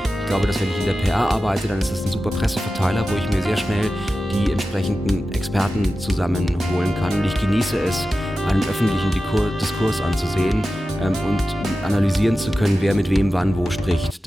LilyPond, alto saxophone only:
\new Staff \with { instrumentName = "Alto saxophone" } { \time 4/4 \key c \minor \tempo 4 = 119 ees'8 aes'2. r8 | r4 f'4 ees'8 ees'16 f'8. g'8~ | g'4 r2. | r4 f'4 ees'8 ees'4 f'8 |
ees'8 g'2~ g'8 g'4 | f'4 ees'8 d'8 f'4 ees'8 d'8~ | d'4 r2. | }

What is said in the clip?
Ich glaube, dass wenn ich in der PR arbeite, dann ist das ein super Presseverteiler, wo ich mir sehr schnell die entsprechenden Experten zusammenholen kann. Und ich genieße es, einen öffentlichen Diskurs anzusehen ähm, und analysieren zu können, wer mit wem wann wo spricht.